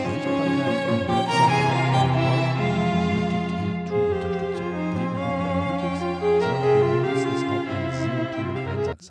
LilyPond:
<<
  \new Staff \with { instrumentName = "Violin" } { \time 6/8 \key f \minor \tempo 4. = 95 des''2~ des''8 g''8 | bes''8 aes''8 f''8 g''8 e''4 | f''2~ f''8 r8 | f''4. aes''4. |
f''2. | g''4. f''4. | e''2~ e''16 r8. | }
  \new Staff \with { instrumentName = "Violin" } { \time 6/8 \key f \minor des'2~ des'8 g'8 | bes'8 aes'8 f'8 g'8 e'4 | f'2~ f'8 r8 | c''8 c''8 c''8 c''8 c''8 c''8 |
f''8 f''8 f''8 g''8 g''8 g''8 | e''8 e''8 e''8 f''8 f''8 f''8 | c''8 c''8 c''8 g''8 f''8 e''8 | }
  \new Staff \with { instrumentName = "Viola" } { \time 6/8 \key f \minor f8 f8 f8 f8 f8 f8 | e4. e4. | aes2~ aes8 r8 | aes'8 g'4 f'8 ees'8 c'8 |
des'2 f'8 aes'8 | bes'8 aes'8 f'8 g'8 f'4 | e'4.~ e'16 f'16 g'16 bes'16 aes'16 bes'16 | }
  \new Staff \with { instrumentName = "Cello" } { \clef bass \time 6/8 \key f \minor des8 des8 des8 bes,8 bes,8 bes,8 | c2. | f,2~ f,8 r8 | f,4. f,4. |
f,4. f,4. | c4. des4. | c4. c4. | }
>>